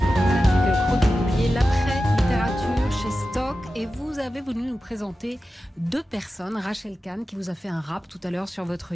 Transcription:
Already playing: C#3 F3 A#3 C#4 F4 G#4 A#4 A#5
0.01 F#1
0.15 F#2 G#5, closed hi-hat
0.29 F3 C#4 G#4 A#4, closed hi-hat
0.44 F#2 F#5, kick, closed hi-hat
0.73 closed hi-hat
0.88 F#1, closed hi-hat
1.02 A#1 C#4 F4 G#4 A#4, kick, snare, clap
1.17 closed hi-hat
1.31 E1, open hi-hat
1.46 closed hi-hat
1.59 F2 D3 F3 G#3 G#5, kick, closed hi-hat
1.89 closed hi-hat
2.04 G#2, closed hi-hat
2.18 F3 G5, kick, snare, clap
2.34 closed hi-hat
2.47 D4 G4 G#4 C5 G#5, closed hi-hat
2.62 F2, closed hi-hat
2.77 G#2 C6, kick, closed hi-hat
2.91 D4 G4 G#4 C5, closed hi-hat
3.06 G#2, closed hi-hat
3.20 D4 G4 G#4 C5, closed hi-hat
3.35 kick, snare, clap
3.49 F2 D4 G4 G#4 C5
3.64 E2 D#5, open hi-hat
3.78 F2 D4 G4 G#4 C5 F5, closed hi-hat
3.93 F#2 C#3 F#3 A#3 F#5, kick, closed hi-hat
4.09 closed hi-hat
4.22 F#2, closed hi-hat
4.37 C#4 F4 G#4 A#4, closed hi-hat
4.51 F#5, kick, snare, clap
4.67 F#2
4.81 F#3 F5, closed hi-hat
4.95 C#4 F4 G#4 C#5, closed hi-hat
5.10 F#3, kick, closed hi-hat
5.25 closed hi-hat
5.39 closed hi-hat
5.54 F#2, closed hi-hat
5.68 A#2 C#4 F4 G#4 A4, kick, high tom
5.75 A#4
5.98 F2, mid tom
6.12 floor tom

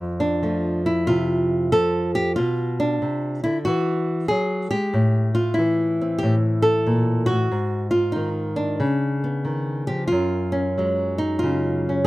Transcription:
Already playing: F2 C4
0.20 D4
0.43 F3 A3
0.86 E4
1.07 C3 F4
1.72 F3 A4
2.15 G4
2.36 B2 F4
2.80 D4
3.02 C3
3.44 D3 E4
3.65 E3 F#4
4.28 F#3 G#4
4.71 G#3 G4
4.94 A2
5.35 F4
5.54 E4
5.59 E3
6.01 C4
6.18 G4
6.23 A2
6.62 A4
6.87 A#2
7.26 A2 F#4
7.52 G#2
7.91 F4
8.12 D#3 D#4
8.56 D4
8.80 C#3
9.24 B3
9.45 D#3
9.87 F3 G4
10.08 F4
10.12 F#2
10.52 C#4
10.78 F#3 G#3
11.18 D#4
11.39 F4
11.43 C#3
11.89 C#4

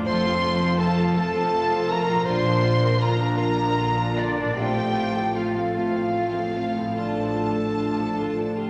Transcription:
Already playing: F2 F3
0.00 F4 C5
0.06 F1 F2 A3 F4 A4 C5 C6
0.26 F3 C4 F4 A4
0.44 A3 F4 A4
0.62 F3 C4 F4 A4
0.79 A3 F4 A4 A5
0.97 F3 C4 F4 A4
1.16 F1 F2 A3 F4 A4 A5
1.35 F3 C4 F4 A4
1.53 A3 F4 A4
1.71 F3 C4 F4 A4
1.88 A3 F4 A4 A#4 A#5
2.08 A#2 F3 C4 F4 A4
2.14 F3
2.19 F4
2.23 A#1 A#2 D3 A#3 D4 F4 C5 D5 C6
2.28 C6
2.43 F3 D4 A#4
2.62 D3 A#3 F4
2.79 F3 D4 A#4
2.99 D3 A#3 F4 A#4 A#5
3.19 F3 D4 A#4
3.36 A#1 A#2 D3 A#3 F4 A#4 A#5
3.57 F3 D4 A#4
3.76 D3 A#3 F4
3.95 F3 D4 A#4
4.15 D3 A#3 D4 F4 D5
4.36 A2 F3 D4 A#4
4.44 F3
4.49 F4
4.53 A2 A3 C4 F4 G4 C5
4.57 A1 C4 F4 G5
4.75 F3 A3 C4 A4
4.95 A3 C4 F4
5.14 F3 A3 C4 A4
5.34 A3 C4 F4 F5
5.54 F3 A3 C4 A4
5.74 A1 A2 A3 C4 F4 F5
5.94 F3 A3 C4 A4
6.14 A3 C4 F4
6.34 F3 A3 C4 A4
6.54 A3 C4 F4
6.76 A2 F3 A3 C4 A4
6.83 F3
6.88 F4
6.92 F4 A4 D5
6.96 A1 A2 D3 A3 D4 A5
7.16 F3 D4 A4
7.36 D3 A3 F4
7.57 F3 D4 A4
7.77 D3 A3 F4
7.96 F3 D4 A4
8.16 A1 A2 D3 A3 F4 A4
8.36 F3 D4 A4
8.56 D3 A3 F4 G4

